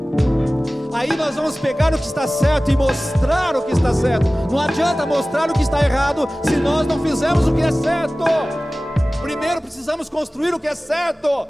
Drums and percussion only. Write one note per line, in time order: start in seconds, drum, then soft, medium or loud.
0.18 kick loud
0.18 closed hi-hat medium
0.18 shaker medium
0.46 shaker medium
0.64 closed hi-hat medium
0.64 shaker soft
0.91 shaker soft
1.09 cross-stick loud
1.09 shaker medium
1.13 closed hi-hat medium
1.34 shaker medium
1.56 closed hi-hat medium
1.80 kick medium
1.80 shaker soft
1.96 closed hi-hat medium
1.96 shaker medium
2.25 shaker soft
2.42 kick medium
2.42 closed hi-hat soft
2.42 shaker medium
2.70 kick medium
2.70 shaker soft
2.86 cross-stick loud
2.86 closed hi-hat medium
2.86 shaker medium
3.15 kick medium
3.15 shaker medium
3.32 closed hi-hat medium
3.60 shaker medium
3.76 kick loud
3.76 closed hi-hat medium
3.76 shaker medium
4.04 shaker soft
4.21 kick medium
4.21 shaker soft
4.26 closed hi-hat medium
4.49 shaker medium
4.67 cross-stick loud
4.67 shaker medium
4.71 closed hi-hat medium
4.92 shaker soft
5.15 closed hi-hat medium
5.39 shaker soft
5.55 kick medium
5.55 closed hi-hat medium
5.55 shaker medium
5.82 kick medium
5.82 shaker soft
6.00 closed hi-hat soft
6.00 shaker soft
6.29 shaker soft
6.45 cross-stick loud
6.45 closed hi-hat medium
6.45 shaker medium
6.75 shaker medium
6.90 closed hi-hat medium
7.19 shaker soft
7.35 kick loud
7.35 closed hi-hat medium
7.35 shaker medium
7.63 shaker medium
7.81 closed hi-hat medium
7.81 shaker soft
8.08 shaker soft
8.25 cross-stick loud
8.25 closed hi-hat medium
8.25 shaker medium
8.51 shaker soft
8.72 closed hi-hat medium
8.96 kick medium
8.96 shaker soft
9.12 closed hi-hat medium
9.12 shaker medium
9.42 shaker soft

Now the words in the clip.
aí nós vamos pegar o que está certo e mostrar o que está certo. Não adianta mostrar o que está errado se nós não fizermos o que é certo. Primeiro precisamos construir o que é certo,